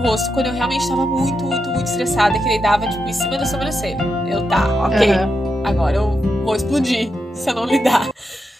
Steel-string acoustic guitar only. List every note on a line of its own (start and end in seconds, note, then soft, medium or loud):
0.00 0.39 A#3 soft
0.00 0.95 F4 medium
0.05 2.27 A#2 medium
0.39 1.17 D4 soft
0.62 1.16 F3 soft
0.95 1.74 F4 medium
1.17 1.73 F3 medium
1.17 2.08 D4 medium
1.74 2.85 F3 medium
1.74 2.28 F4 soft
2.09 2.28 D4 medium
2.30 3.42 A2 medium
2.64 3.43 C4 medium
2.86 3.98 F3 medium
3.21 3.99 F4 medium
3.43 4.52 A2 medium
3.43 4.34 C4 medium
3.99 4.55 F3 medium
3.99 4.53 F4 soft
4.34 4.56 C4 medium
4.56 5.68 C3 medium
4.56 5.10 G3 medium
4.56 4.88 C4 medium
4.56 5.44 E4 medium
4.56 6.79 G4 medium
4.90 5.67 C4 medium
5.11 6.22 G3 medium
5.45 6.22 E4 medium
5.67 6.77 G2 medium
5.67 6.56 C4 medium
6.23 6.77 G3 medium
6.23 6.77 E4 soft
6.57 6.77 C4 medium
6.78 8.11 F2 medium
6.78 8.11 A4 medium
7.13 8.11 F3 soft
7.36 8.11 C4 soft
7.70 8.11 E4 soft
7.92 8.11 C3 medium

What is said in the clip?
rosto quando eu realmente estava muito, muito, muito estressada, que daí dava, tipo, em cima da sobrancelha. Eu, tá, ok. Uhum. Agora eu vou explodir se eu não lidar.